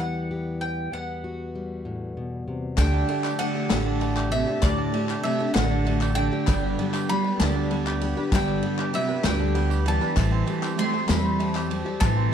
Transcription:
Already playing: steel-string acoustic guitar E2 G3 G4
0.00 steel-string acoustic guitar E3 B3, mandolin F#5
0.31 steel-string acoustic guitar G4
0.61 mandolin G5
0.92 steel-string acoustic guitar E2 B3, mandolin F#5
1.24 steel-string acoustic guitar F#4
1.55 steel-string acoustic guitar G3
1.85 steel-string acoustic guitar A2
2.17 steel-string acoustic guitar B2
2.48 steel-string acoustic guitar C3
2.77 upright bass D2, twelve-string acoustic guitar D3 A3 D4 G4, cello D3, five-string banjo A3, harmonium G4 A4 D5 A5, mandolin G5, kick, clap, ride, tambourine
2.94 five-string banjo D4
3.07 twelve-string acoustic guitar D3 A3 D4 G4, five-string banjo A3, ride, tambourine
3.24 five-string banjo G4, clap, tambourine
3.39 twelve-string acoustic guitar D3 A3 D4 G4, cello D3, five-string banjo A3, mandolin F#5, ride
3.54 twelve-string acoustic guitar A3 D4 G4, five-string banjo A4
3.69 upright bass A1, twelve-string acoustic guitar D3 A3 D4 G4, snare, clap, ride, tambourine
3.86 five-string banjo D4
4.00 twelve-string acoustic guitar D3 A3 D4 G4, five-string banjo A3, clap, ride
4.17 five-string banjo G4, clap, tambourine
4.31 cello C3, twelve-string acoustic guitar D3 A3 D4 G4, five-string banjo A3, mandolin E5, ride, tambourine
4.46 twelve-string acoustic guitar A3 D4 G4, five-string banjo A4
4.61 upright bass D2, cello A2, twelve-string acoustic guitar D3 A3 D4 G4, five-string banjo A3, mandolin D5, harmonium A5, kick, clap, ride, tambourine
4.78 five-string banjo D4
4.92 twelve-string acoustic guitar D3 A3 D4 G4, five-string banjo A3, ride, tambourine
5.09 five-string banjo G4, clap, tambourine
5.23 cello C3, twelve-string acoustic guitar D3 A3 D4 G4, five-string banjo A3, mandolin E5, ride
5.38 twelve-string acoustic guitar A3 D4 G4, five-string banjo A4
5.53 upright bass A1, cello D3, twelve-string acoustic guitar D3 A3 D4 G4, mandolin F#5, snare, clap, ride, tambourine
5.71 five-string banjo D4
5.85 twelve-string acoustic guitar D3 A3 D4 G4, five-string banjo A3, clap, ride
6.01 five-string banjo G4, clap, tambourine
6.15 cello D3, twelve-string acoustic guitar D3 A3 D4, five-string banjo A3, mandolin G5, ride, tambourine
6.19 twelve-string acoustic guitar G4
6.32 twelve-string acoustic guitar A3 D4 G4, five-string banjo A4
6.47 upright bass G1, twelve-string acoustic guitar G2 D3 G3 B3 D4 G4, five-string banjo B3, harmonium B4 D5 B5, kick, clap, ride, tambourine
6.63 five-string banjo D4
6.79 twelve-string acoustic guitar G3 B3 D4 G4, five-string banjo B3, ride, tambourine
6.93 five-string banjo G4, clap, tambourine
7.09 cello G3, twelve-string acoustic guitar G3 B3 D4, five-string banjo B3, mandolin B5, ride
7.13 twelve-string acoustic guitar G4
7.24 twelve-string acoustic guitar G3 B3 D4 G4, five-string banjo B4
7.39 upright bass D2, twelve-string acoustic guitar G2 D3 G3 B3 D4 G4, cello D3, mandolin A5, snare, clap, ride, tambourine
7.55 five-string banjo D4
7.71 twelve-string acoustic guitar G3 B3 D4 G4, five-string banjo B3, clap, ride
7.86 five-string banjo G4, clap, tambourine
8.01 twelve-string acoustic guitar G3 B3 D4 G4, five-string banjo B3, ride, tambourine
8.16 twelve-string acoustic guitar G3 B3 D4 G4, five-string banjo B4
8.32 upright bass G1, twelve-string acoustic guitar G2 D3 G3 B3 D4 G4, cello D3, five-string banjo B3, mandolin G5, kick, clap, ride, tambourine
8.48 five-string banjo D4, clap
8.63 twelve-string acoustic guitar G3 B3 D4 G4, five-string banjo B3, ride
8.79 five-string banjo G4, clap
8.93 cello C3, twelve-string acoustic guitar G3 B3 D4 G4, five-string banjo B3, mandolin E5, clap, ride
9.09 twelve-string acoustic guitar G3 B3 D4 G4, five-string banjo B4
9.24 upright bass D2, twelve-string acoustic guitar G2 D3 G3 B3 D4 G4, cello D3, mandolin G5, snare, clap, ride, tambourine
9.40 five-string banjo D4, clap, tambourine
9.54 twelve-string acoustic guitar G3 B3 D4 G4, five-string banjo B3, ride
9.70 five-string banjo G4, tambourine
9.86 cello E3, twelve-string acoustic guitar G3 B3 D4 G4, five-string banjo B3, mandolin A5, ride
10.00 twelve-string acoustic guitar G3 B3 D4 G4, five-string banjo B4, clap, tambourine
10.15 upright bass A1, twelve-string acoustic guitar A2 E3 G3 C4 G4, five-string banjo A3, harmonium C5 E5 A5, kick, clap, ride, tambourine
10.32 five-string banjo C4
10.46 twelve-string acoustic guitar E3 G3 C4 G4, five-string banjo A3, ride, tambourine
10.62 five-string banjo G4, clap, tambourine
10.77 twelve-string acoustic guitar E3 G3 C4 G4, five-string banjo A3, cello A3, mandolin C6, ride
10.93 twelve-string acoustic guitar G3 C4 G4, five-string banjo A4
11.08 upright bass E2, twelve-string acoustic guitar A2 E3 G3 C4 G4, cello G3, mandolin B5, snare, clap, ride, tambourine
11.25 five-string banjo C4
11.39 twelve-string acoustic guitar E3 G3 C4 G4, five-string banjo A3, clap, ride
11.55 five-string banjo G4, clap, tambourine
11.70 twelve-string acoustic guitar E3 G3 C4 G4, five-string banjo A3, ride, tambourine
11.85 twelve-string acoustic guitar G3 C4 G4, five-string banjo A4
12.00 upright bass A1, twelve-string acoustic guitar A2 E3 G3 C4 G4, cello E3, five-string banjo A3, mandolin A5, kick, clap, ride, tambourine
12.17 five-string banjo C4

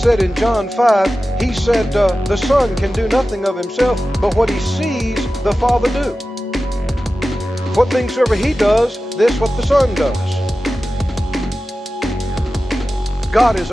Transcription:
Already playing: analog synth pad A3 F#4 C#5 F#5
0.03 detuned saw bass F#1, kick, closed hi-hat
0.12 snare
0.20 kick, closed hi-hat
0.37 snare, closed hi-hat
0.46 snare
0.54 open hi-hat
0.72 closed hi-hat
0.89 closed hi-hat
1.06 detuned saw bass F#1, snare, closed hi-hat
1.14 snare
1.23 open hi-hat
1.40 kick, closed hi-hat
1.49 snare
1.57 kick, closed hi-hat
1.74 snare, closed hi-hat
1.83 snare
1.92 detuned saw bass F#1, open hi-hat
2.09 closed hi-hat
2.26 kick, closed hi-hat
2.43 snare, closed hi-hat
2.52 detuned saw bass F1, kick
2.60 snare, open hi-hat
2.77 detuned saw bass F#1, analog synth pad B5, kick, closed hi-hat
2.86 snare
2.94 kick, closed hi-hat
3.12 snare, closed hi-hat
3.20 snare
3.29 open hi-hat
3.46 closed hi-hat
3.63 closed hi-hat
3.80 detuned saw bass F#1, snare, closed hi-hat
3.89 snare
3.97 open hi-hat
4.14 kick, closed hi-hat
4.23 snare
4.32 kick, closed hi-hat
4.49 snare, closed hi-hat
4.57 snare
4.66 detuned saw bass F#2, open hi-hat
4.83 closed hi-hat
5.00 detuned saw bass F#1, kick, closed hi-hat
5.17 detuned saw bass F#1, snare, closed hi-hat
5.26 kick
5.34 snare, open hi-hat
5.52 detuned saw bass F#1, kick, closed hi-hat
5.60 snare
5.69 kick, closed hi-hat
5.86 snare, closed hi-hat
5.95 snare
6.03 open hi-hat
6.20 closed hi-hat
6.37 closed hi-hat
6.54 detuned saw bass F#1, snare, closed hi-hat
6.63 snare
6.72 open hi-hat
6.89 kick, closed hi-hat
6.97 snare
7.06 kick, closed hi-hat
7.23 snare, closed hi-hat
7.32 snare
7.40 detuned saw bass F#2, open hi-hat
7.57 closed hi-hat
7.66 snare
7.74 kick, closed hi-hat
7.92 snare, closed hi-hat
8.00 kick
8.09 snare, open hi-hat
8.26 detuned saw bass F#1, analog synth pad G#5, kick, closed hi-hat, crash
8.35 snare
8.43 kick, closed hi-hat, ride bell
8.60 snare, closed hi-hat
8.69 snare
8.77 open hi-hat, ride bell
8.95 closed hi-hat
9.12 closed hi-hat, ride bell
9.29 detuned saw bass F#1, snare, closed hi-hat
9.37 snare
9.46 open hi-hat, ride bell
9.63 kick, closed hi-hat
9.72 snare
9.80 kick, closed hi-hat, ride bell
9.97 snare, closed hi-hat
10.06 snare
10.14 detuned saw bass F#2, open hi-hat, ride bell
10.32 closed hi-hat
10.49 detuned saw bass F#1, kick, closed hi-hat, ride bell
10.66 detuned saw bass F#1, snare, closed hi-hat
10.74 kick
10.83 snare, open hi-hat, ride bell
11.00 detuned saw bass F#1, kick, closed hi-hat
11.09 snare
11.17 kick, closed hi-hat, ride bell
11.35 snare, closed hi-hat
11.43 snare
11.52 open hi-hat, ride bell
11.69 closed hi-hat
11.86 closed hi-hat, ride bell
12.03 detuned saw bass F#1, snare, closed hi-hat
12.12 snare
12.20 open hi-hat, ride bell
12.37 kick, closed hi-hat
12.46 snare
12.55 kick, closed hi-hat, ride bell
12.72 snare, closed hi-hat
12.80 snare
12.89 detuned saw bass F#1, open hi-hat, ride bell
13.06 closed hi-hat
13.23 kick, closed hi-hat, ride bell
13.40 snare, closed hi-hat
13.49 kick
13.57 snare, open hi-hat, ride bell

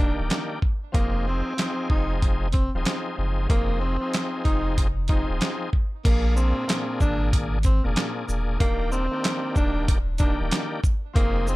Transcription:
Already playing: sub bass D#1, tenor saxophone D4
0.00 tonewheel organ D#3 A#3 D4 G4
0.19 sub bass D1
0.30 snare, clap, closed hi-hat
0.62 kick
0.92 sub bass F1, tonewheel organ F3 C4 D#4 G#4, tenor saxophone A#3, kick, closed hi-hat
1.28 tenor saxophone C4
1.57 tonewheel organ F3 C4 D#4 G#4, snare, clap, closed hi-hat
1.90 sub bass F1, tenor saxophone D#4, kick
2.22 kick, closed hi-hat
2.52 tenor saxophone C4, kick, closed hi-hat
2.74 sub bass D#1, tonewheel organ F3 C4 D#4 G#4
2.85 snare, clap, closed hi-hat
3.16 sub bass F#1, tonewheel organ F3 C4 D#4 G#4
3.48 sub bass F1, tonewheel organ F3 C4 D#4 G#4, tenor saxophone A#3, kick, closed hi-hat
3.81 tenor saxophone C4
4.00 tonewheel organ F3 C4 D#4 G#4
4.14 snare, clap, closed hi-hat
4.44 sub bass F1, tenor saxophone D#4, kick, closed hi-hat
4.78 kick, closed hi-hat
5.08 tonewheel organ F3 C4 D#4 G#4, tenor saxophone D#4, kick, closed hi-hat
5.30 sub bass D#1
5.41 snare, clap, closed hi-hat
5.73 kick
6.05 sub bass A#1, tonewheel organ A#2 A#3 D4 G#4, tenor saxophone A#3, kick, closed hi-hat, crash
6.36 tenor saxophone C4, shaker
6.67 tonewheel organ A#2 A#3 D4 G#4, snare, clap, closed hi-hat
7.00 sub bass G#1, tenor saxophone D4, kick, shaker
7.33 kick, closed hi-hat
7.63 tenor saxophone C4, kick, closed hi-hat, shaker
7.83 sub bass F1, tonewheel organ A#2 A#3 D4 G#4
7.96 snare, clap, closed hi-hat
8.26 sub bass E1, tonewheel organ A#2 A#3 D4 G#4, shaker
8.58 sub bass D#1, tonewheel organ D#3 A#3 D4 G4, tenor saxophone A#3, kick, closed hi-hat
8.92 tenor saxophone C4, shaker
9.11 tonewheel organ D#3 A#3 D4 G4
9.24 snare, clap, closed hi-hat
9.56 sub bass D#1, tenor saxophone D4, kick, shaker
9.88 kick, closed hi-hat
10.18 tonewheel organ D#3 A#3 D4 G4, tenor saxophone D4, kick, closed hi-hat, shaker
10.40 sub bass D1
10.51 snare, clap, closed hi-hat
10.84 kick, shaker
11.14 sub bass F1, tonewheel organ F3 C4 D#4 G#4, tenor saxophone A#3, kick, closed hi-hat
11.47 tenor saxophone C4, shaker

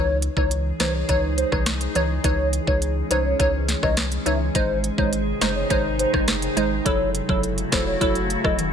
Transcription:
Already playing: sub bass C#2, synth pluck E3 D#4 C#5, ambient pad E3 G#3 D#4 G#4, soft synth lead C#5
0.22 closed hi-hat
0.37 sub bass C#2, synth pluck E3 D#4 C#5, soft synth lead C#5, kick
0.51 closed hi-hat
0.80 sub bass C2, synth pluck E3 D#4 C#5, soft synth lead C5, cross-stick, snare, closed hi-hat
0.94 soft synth lead C#5
1.09 sub bass C#2, synth pluck E3 D#4 C#5, soft synth lead C#5, kick, closed hi-hat
1.38 soft synth lead C5, closed hi-hat
1.52 sub bass C2, synth pluck E3 D#4 C#5, kick, cross-stick
1.66 cross-stick, snare, closed hi-hat
1.81 closed hi-hat
1.95 sub bass C#2, synth pluck E3 D#4 C#5, closed hi-hat
2.24 sub bass C#2, synth pluck E3 D#4 C#5, ambient pad C#4, soft synth lead C#5, kick, closed hi-hat
2.53 closed hi-hat
2.67 sub bass C#2, synth pluck E3 D#4 C#5, soft synth lead C#5, kick
2.82 closed hi-hat
3.11 sub bass C2, synth pluck E3 D#4 C#5, soft synth lead C5, closed hi-hat
3.25 soft synth lead C#5
3.39 sub bass C#2, synth pluck E3 D#4 C#5, soft synth lead C#5, kick, closed hi-hat
3.68 snare, closed hi-hat
3.83 sub bass C2, synth pluck E3 D#4 C#5, soft synth lead D#5, kick, cross-stick
3.97 cross-stick, snare, closed hi-hat
4.12 closed hi-hat
4.26 sub bass C#2, synth pluck E3 D#4 C#5, soft synth lead E5, closed hi-hat
4.55 sub bass G#1, ambient pad C3 D#3 D#4 G#4, synth pluck G#3 D#4 C5, soft synth lead C5, kick, closed hi-hat
4.84 closed hi-hat
4.98 sub bass G#1, synth pluck G#3 D#4 C5, soft synth lead C#5, kick
5.13 closed hi-hat
5.41 sub bass F#1, synth pluck G#3 D#4 C5, soft synth lead C5, cross-stick, snare, closed hi-hat
5.56 soft synth lead C#5
5.70 sub bass G#1, synth pluck G#3 D#4 C5, soft synth lead C#5, kick, closed hi-hat
5.99 soft synth lead C5, closed hi-hat
6.13 sub bass F#1, synth pluck G#3 D#4 C5, kick, cross-stick
6.28 cross-stick, snare, closed hi-hat
6.42 closed hi-hat
6.57 sub bass G#1, synth pluck G#3 D#4 C5, closed hi-hat
6.85 sub bass F#1, ambient pad C#3 F#3 A3 E4 F#4, synth pluck F#3 E4 A4, soft synth lead C#5, kick, closed hi-hat
7.15 closed hi-hat
7.29 sub bass F#1, synth pluck F#3 E4 A4, soft synth lead C#5, kick
7.43 closed hi-hat
7.58 closed hi-hat
7.72 sub bass E1, synth pluck F#3 E4 A4, soft synth lead C5, kick, cross-stick, snare, closed hi-hat
7.87 soft synth lead C#5
8.01 sub bass F#1, synth pluck F#3 E4 A4, soft synth lead C#5, kick, closed hi-hat
8.15 closed hi-hat
8.30 closed hi-hat
8.44 sub bass E1, synth pluck F#3 E4 A4, soft synth lead D#5, kick, cross-stick
8.59 closed hi-hat, high tom

